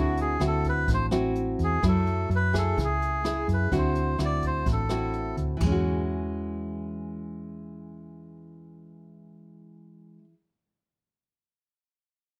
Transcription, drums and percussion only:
0.17 closed hi-hat
0.40 cross-stick, closed hi-hat
0.64 kick, closed hi-hat
0.88 kick, closed hi-hat
1.11 cross-stick, closed hi-hat
1.35 closed hi-hat
1.59 kick, closed hi-hat
1.83 kick, cross-stick, closed hi-hat
2.07 closed hi-hat
2.31 closed hi-hat
2.54 kick, cross-stick, closed hi-hat
2.78 kick, closed hi-hat
3.02 closed hi-hat
3.25 cross-stick, closed hi-hat
3.48 kick, closed hi-hat
3.72 kick, closed hi-hat
3.95 closed hi-hat
4.19 cross-stick, closed hi-hat
4.42 kick, closed hi-hat
4.66 kick, closed hi-hat
4.89 cross-stick, closed hi-hat
5.13 closed hi-hat
5.37 kick, closed hi-hat
5.60 kick, floor tom, splash

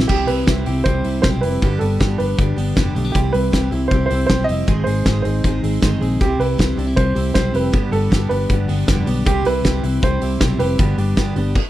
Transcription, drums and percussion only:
0.09 kick, crash
0.28 open hi-hat
0.47 kick, snare, closed hi-hat
0.66 open hi-hat
0.85 kick, closed hi-hat
1.04 open hi-hat
1.23 kick, snare, closed hi-hat
1.43 open hi-hat
1.62 kick, closed hi-hat
1.81 open hi-hat
2.01 kick, snare, closed hi-hat
2.20 open hi-hat
2.39 kick, closed hi-hat
2.58 open hi-hat
2.77 kick, snare, closed hi-hat
2.96 open hi-hat
3.15 kick, closed hi-hat
3.34 open hi-hat
3.53 kick, snare, closed hi-hat
3.72 open hi-hat
3.91 kick, closed hi-hat
4.11 open hi-hat
4.30 kick, snare, closed hi-hat
4.49 open hi-hat
4.68 kick, closed hi-hat
4.87 open hi-hat
5.06 kick, snare, closed hi-hat
5.25 open hi-hat
5.44 kick, closed hi-hat
5.64 open hi-hat
5.82 kick, snare, closed hi-hat
6.02 open hi-hat
6.21 kick, closed hi-hat
6.41 open hi-hat
6.59 kick, snare, closed hi-hat
6.79 open hi-hat
6.97 kick, closed hi-hat
7.16 open hi-hat
7.35 kick, snare, closed hi-hat
7.54 open hi-hat
7.74 kick, closed hi-hat
7.93 open hi-hat
8.12 kick, snare, closed hi-hat
8.31 open hi-hat
8.50 kick, closed hi-hat
8.69 open hi-hat
8.88 kick, snare, closed hi-hat
9.07 open hi-hat
9.26 kick, closed hi-hat
9.45 open hi-hat
9.65 kick, snare, closed hi-hat
9.84 open hi-hat
10.03 kick, closed hi-hat
10.22 open hi-hat
10.41 kick, snare, closed hi-hat
10.60 open hi-hat
10.79 kick, closed hi-hat
10.98 open hi-hat
11.17 kick, snare, closed hi-hat
11.36 open hi-hat
11.55 kick, crash

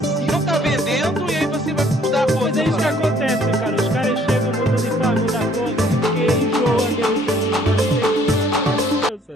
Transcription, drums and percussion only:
0.03 closed hi-hat, shaker
0.16 closed hi-hat, shaker
0.28 cross-stick, open hi-hat, mid tom, high conga, shaker
0.40 closed hi-hat, shaker
0.54 closed hi-hat, shaker
0.66 closed hi-hat, mid tom, shaker
0.78 cross-stick, open hi-hat, shaker
0.91 closed hi-hat, high conga, shaker
1.03 closed hi-hat, shaker
1.15 cross-stick, closed hi-hat, shaker
1.28 cross-stick, open hi-hat, shaker
1.41 closed hi-hat, shaker
1.54 closed hi-hat, shaker
1.66 closed hi-hat, high conga, shaker
1.78 cross-stick, open hi-hat, shaker
1.91 closed hi-hat, mid tom, shaker
2.04 closed hi-hat, shaker
2.16 closed hi-hat, shaker
2.28 cross-stick, open hi-hat, mid tom, high conga, shaker
2.41 closed hi-hat, shaker
2.54 closed hi-hat, shaker
2.66 closed hi-hat, mid tom, shaker
2.78 cross-stick, open hi-hat, shaker
2.91 closed hi-hat, high conga, shaker
3.03 closed hi-hat, shaker
3.16 closed hi-hat, shaker
3.28 cross-stick, open hi-hat, shaker
3.41 closed hi-hat, shaker
3.53 cross-stick, closed hi-hat, shaker
3.66 closed hi-hat, high conga, shaker
3.78 cross-stick, open hi-hat, shaker
3.91 closed hi-hat, mid tom, shaker
4.03 closed hi-hat, shaker
4.16 closed hi-hat, shaker
4.28 cross-stick, open hi-hat, mid tom, high conga, shaker
4.41 closed hi-hat, shaker
4.53 closed hi-hat, shaker
4.66 closed hi-hat, mid tom, shaker
4.78 cross-stick, open hi-hat, shaker
4.91 closed hi-hat, high conga, shaker
5.03 closed hi-hat, shaker
5.16 cross-stick, closed hi-hat, shaker
5.28 cross-stick, open hi-hat, shaker
5.41 closed hi-hat, shaker
5.53 closed hi-hat, shaker
5.66 closed hi-hat, high conga, shaker
5.78 cross-stick, open hi-hat, shaker
5.91 closed hi-hat, mid tom, shaker
6.03 clap, closed hi-hat, shaker
6.16 closed hi-hat, shaker
6.28 cross-stick, open hi-hat, mid tom, high conga, shaker
6.41 closed hi-hat, shaker
6.54 clap, closed hi-hat, shaker
6.66 closed hi-hat, mid tom, shaker
6.78 cross-stick, open hi-hat, shaker
6.90 closed hi-hat, high conga, shaker
7.03 clap, closed hi-hat, shaker
7.16 closed hi-hat, shaker
7.28 cross-stick, open hi-hat, shaker
7.41 closed hi-hat, shaker
7.53 clap, closed hi-hat, shaker
7.66 closed hi-hat, high conga, shaker
7.78 cross-stick, open hi-hat, shaker
7.91 closed hi-hat, mid tom, shaker
8.03 clap, closed hi-hat, shaker
8.16 closed hi-hat, shaker
8.28 cross-stick, open hi-hat, mid tom, high conga, shaker
8.41 closed hi-hat, shaker
8.53 clap, closed hi-hat, shaker
8.66 closed hi-hat, mid tom, shaker
8.78 cross-stick, open hi-hat, shaker
8.91 closed hi-hat, high conga, shaker
9.03 clap, closed hi-hat, shaker

